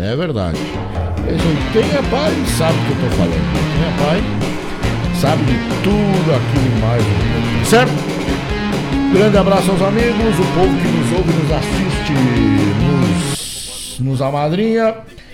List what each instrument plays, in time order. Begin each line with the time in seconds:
0.54 snare
0.74 high tom
0.95 mid tom
1.17 floor tom
1.38 distorted electric guitar F2, kick, snare, ride
1.48 distorted electric guitar F2
1.57 distorted electric guitar C3
1.61 kick, ride
1.80 distorted electric guitar F2, snare, ride
1.92 distorted electric guitar F2
2.03 distorted electric guitar F3, kick, ride
2.26 distorted electric guitar F2, snare, ride
2.46 distorted electric guitar A#2, kick, ride
2.69 snare, ride
2.88 distorted electric guitar F2, ride
2.98 distorted electric guitar F2
3.12 kick, snare, ride
3.20 distorted electric guitar F2
3.31 distorted electric guitar F2, kick, ride
3.54 distorted electric guitar D#3, snare, ride
3.75 distorted electric guitar F2, kick, ride
3.98 snare, ride
4.18 distorted electric guitar G#2, kick, ride
4.41 snare, ride
4.62 ride
4.82 distorted electric guitar A#2, kick, snare, ride
4.93 distorted electric guitar A#2
5.03 distorted electric guitar F3, kick, ride
5.25 distorted electric guitar A#2, snare, ride
5.38 distorted electric guitar A#2
5.48 distorted electric guitar A#3, kick, ride
5.69 distorted electric guitar A#2, snare, ride
5.88 distorted electric guitar D#3, kick, ride
6.14 snare, ride
6.32 distorted electric guitar A#2, ride
6.43 distorted electric guitar A#2
6.56 kick, snare, ride
6.65 distorted electric guitar A#2
6.76 distorted electric guitar A#2, kick, ride
6.98 distorted electric guitar G#2, snare, ride
7.19 distorted electric guitar A#2, kick, ride
7.43 snare
7.64 distorted electric guitar C#3, snare
7.85 snare
7.96 snare
8.07 snare
8.19 snare
8.27 distorted electric guitar C#3, kick, snare, ride, crash
8.37 distorted electric guitar C#3
8.49 distorted electric guitar G#3, kick, ride
8.70 distorted electric guitar C#3, snare, ride
8.81 distorted electric guitar C#3
8.92 distorted electric guitar C#4, kick, ride
9.12 distorted electric guitar C#3, snare, ride
9.34 distorted electric guitar F3, kick, ride
9.57 snare, ride
9.77 distorted electric guitar C#3, ride
9.88 distorted electric guitar C#3
9.98 distorted electric guitar G#3, kick, snare, ride
10.19 distorted electric guitar C#3, kick, ride
10.42 snare, ride
10.63 distorted electric guitar C#4, kick, ride
10.75 distorted electric guitar F3
10.85 distorted electric guitar A#2, snare, ride
11.07 ride
11.16 distorted electric guitar D#3, kick
11.28 distorted electric guitar C#3, snare, ride
11.48 distorted electric guitar D#3, kick, ride
11.60 distorted electric guitar G#3
11.70 distorted electric guitar C#3, kick, snare, ride
11.81 distorted electric guitar C#3
11.89 distorted electric guitar G#3
11.94 kick, ride
12.13 distorted electric guitar C#3, snare, ride
12.23 distorted electric guitar C#3
12.35 distorted electric guitar C#4, kick, ride
12.57 distorted electric guitar C#3, snare, ride
12.80 distorted electric guitar F3, kick, ride
13.02 snare, ride
13.22 distorted electric guitar C#3, ride